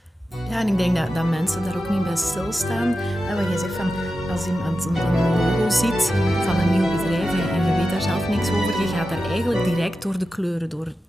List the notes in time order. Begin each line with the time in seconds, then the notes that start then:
0.31 B1 B2 B3 D4 F#4 F#5, triangle
0.51 B3 E4 E5
0.70 B1 B2 C#4 D4 F#4 F#5 B5
0.90 B4
1.08 B1 B2 B3 D4 B4 B5 D6
1.27 B3 A4 A5
1.45 G1 G2 B3 E4 G4 G5 E6
1.64 B3 F#4
1.83 G1 G2 C#4 E4 E6
2.03 B3 B4
2.21 G1 G2 B3 E4 G4 E5
2.41 B3
2.59 G1 G2 G3 F4 G4 G5 G6
2.77 B3 F4 F5
2.96 G1 G2 G3 F4 G4 G5
3.15 A4 B4 A5
3.34 G1 G2 G3 F4 B4 B5 F6
3.55 B3
3.73 F#1 F#2 F#3 F#4 A#4 A#5 F#6
3.95 F#3
4.15 F#1 F#2 F#4 C#6
4.36 C#5 B5
4.56 F#1 F#2 F#4 C#6
4.77 F#3
4.95 B1 B2 F#3 D4 F#4 B4 F#5, tam-tam
5.14 F#3 B3 E4 F#4 E5
5.33 B1 B2 E3 F#3 D4 F#4 A4 F#5
5.53 D3 B3 F#4 D5
5.70 B1 B2 F#3 D4 F#4 B4 B5
5.89 F#3 B3 F#4 A4 A5
6.08 G1 G2 E3 G3 E4 G4 G5
6.27 B3 G4 A4
6.46 G1 G2 F#3 G3 E4 B4
6.65 E3 B3 G4
6.83 G1 G2 G3 A3 E4 E5
7.03 G3 B3 G4
7.21 F#1 F#2 F#3 C#4 F#4 A#4 F#5
7.39 A#3 C#4 E4 A#4 E5
7.57 F#1 F#2 A#3 C#4 F#4 C#5 F#5
7.78 A#3 A#4 C#5
7.96 G1 G2 E3 B3 D4 E4 F#4 A4 D5 A5
8.15 B3 F#4 G4 D5 G5
8.34 F#1 F#2 D3 B3 D4 F#4 B4 B5
8.54 E3 B3 D4 B4
8.72 F#1 F#2 F#3 B3 D4 F#4 B4
8.92 D4 G4 A4 B4 G5
9.11 F#1 F#2 G3 E4 F#4 G4 A#4 A#5
9.32 E4 F#4 G4 E5
9.50 B1 B2 F#3 B3 D4 F#4 B4 D5 B5
9.55 D5 F#5